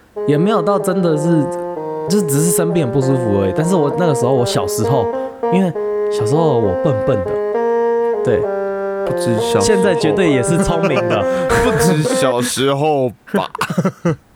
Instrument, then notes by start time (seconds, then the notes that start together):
bassoon
0.16 G#3
0.80 G3
1.11 F3
1.76 D#3
2.08 G#3
2.71 G3
3.02 F3
3.62 D#3
3.92 A#3
4.23 G#3
4.38 G3
4.52 G#3
4.83 A#3
5.12 C4
5.43 A#3
5.75 G#3
6.35 A#3
6.64 C4
7.25 G#3
7.54 A#3
8.14 G#3
8.44 G3
9.07 F3
9.39 A#3
10.00 G#3
10.31 G3
10.91 F3
11.20 C4
11.50 A#3
11.65 A3
11.79 A#3
12.09 C4